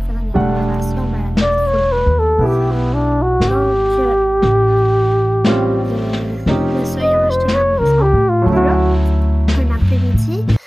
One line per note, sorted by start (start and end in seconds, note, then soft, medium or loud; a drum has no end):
0.00 0.31 F1 medium
0.00 0.33 A3 soft
0.00 0.35 B3 soft
0.00 0.35 C4 soft
0.00 0.36 D#4 soft
0.34 2.03 E1 medium
0.34 4.42 G3 soft
0.34 4.43 A3 soft
0.34 4.43 D4 soft
0.34 4.43 F#5 soft
0.34 brush sweep soft
1.37 brush sweep soft
1.37 snare soft
1.37 hi-hat pedal soft
1.42 1.69 D5 medium
1.67 1.94 C#5 medium
1.92 2.21 B4 medium
2.06 2.37 D#2 medium
2.19 2.47 A4 medium
2.39 3.37 B1 medium
2.39 4.43 B3 soft
2.39 4.44 E4 soft
2.39 brush sweep soft
2.43 4.45 G4 soft
2.43 2.73 G4 medium
2.72 2.95 B3 soft
2.94 3.24 D4 medium
3.22 3.50 F#4 medium
3.40 4.38 G#1 medium
3.40 brush sweep soft
3.40 snare soft
3.40 hi-hat pedal soft
3.48 6.49 G4 medium
4.42 6.42 A1 medium
4.42 brush sweep soft
4.42 snare soft
5.45 8.48 G3 soft
5.45 8.48 C4 soft
5.45 6.45 C#4 soft
5.45 8.49 F4 soft
5.45 brush sweep soft
5.45 snare soft
5.45 hi-hat pedal soft
6.13 snare soft
6.46 7.76 F1 medium
6.46 8.48 C#4 soft
6.46 8.49 D#4 soft
6.46 brush sweep soft
6.46 snare soft
6.50 8.49 G4 soft
7.02 7.31 D#5 medium
7.30 7.55 C5 medium
7.48 brush sweep soft
7.48 snare soft
7.48 hi-hat pedal soft
7.54 7.80 C#5 medium
7.78 8.11 C#2 soft
7.78 8.03 A#4 medium
8.02 8.31 G4 medium
8.13 8.45 A2 medium
8.29 8.46 F4 medium
8.42 10.57 F#3 soft
8.42 10.57 A3 soft
8.46 9.77 D2 medium
8.46 10.57 C#4 soft
8.46 brush sweep soft
8.53 10.57 E4 soft
8.53 8.93 F#4 medium
9.48 brush sweep soft
9.48 snare soft
9.48 hi-hat pedal soft
9.81 10.13 F#2 soft
10.14 10.45 A2 medium
10.48 10.57 A1 medium
10.48 brush sweep soft
10.48 snare soft